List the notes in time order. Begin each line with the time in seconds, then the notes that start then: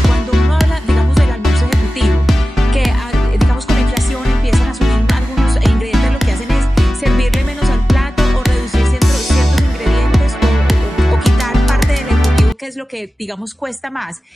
Already playing: C#2
0.04 A3 D4 E4 F#4, kick
0.32 D2 A3 D4 E4 F#4
0.60 A3 D4 E4 F#4, finger snap, kick
0.88 D2 A3 D4 E4 F#4
1.16 A3 D4 E4 F#4, kick
1.44 D2 A3 D4 E4 F#4
1.72 D2 A3 D4 E4 F#4, finger snap, kick
2.00 C#2 A3 D4 E4 F#4
2.28 A3 B3 D4 G4, kick
2.57 G1 A3 B3 D4 G4
2.84 A3 B3 D4 G4, finger snap, kick
3.13 G1 A3 B3 D4 G4
3.41 A3 B3 D4 G4, kick
3.69 G1 A3 B3 D4 G4
3.97 G1 A3 B3 D4 G4 G5, finger snap, kick
4.11 E5
4.25 E1 A3 B3 D4 G4
4.53 A3 B3 C#4 E4, kick
4.81 A1 A3 B3 C#4 F#4
5.09 A3 B3 C#4 E4, finger snap, kick
5.37 A1 A3 B3 C#4 E4
5.65 A3 B3 C#4 F#4, kick
5.93 A1 A3 B3 C#4 E4
6.21 A1 A3 B3 C#4 E4, finger snap, kick
6.49 F#1 A3 B3 C#4 E4
6.77 G3 B3 E4 F#4, kick
7.05 E1 G3 B3 E4 F#4
7.33 G3 B3 E4 F#4, finger snap, kick
7.61 E1 G3 B3 E4 F#4
7.89 G3 B3 E4 F#4, kick
8.17 E1 G3 B3 E4 F#4
8.45 E1 G3 B3 E4 F#4, finger snap, kick
8.73 C#2 G3 B3 E4 G4
9.01 E3 A3 D4 E4 F#4, kick, crash
9.29 D2 A3 D4 E4 F#4
9.58 A3 D4 E4 A4, finger snap, kick
9.86 A1 A3 D4 E4 F#4
10.14 A3 D4 E4 F#4, kick
10.42 C#2 A3 D4 E4 F#4
10.70 A3 D4 E4 F#4, finger snap, kick
10.98 D2 A3 D4 E4 F#4
11.26 D3 A3 B3 D4 G4, kick, closed hi-hat
11.40 closed hi-hat
11.54 G1 A3 B3 D4 G4
11.68 closed hi-hat
11.82 A3 B3 D4 G4, finger snap, kick, closed hi-hat
11.96 closed hi-hat
12.10 D2 A3 B3 D4 G4
12.24 closed hi-hat
12.38 A3 B3 D4 G4, kick, closed hi-hat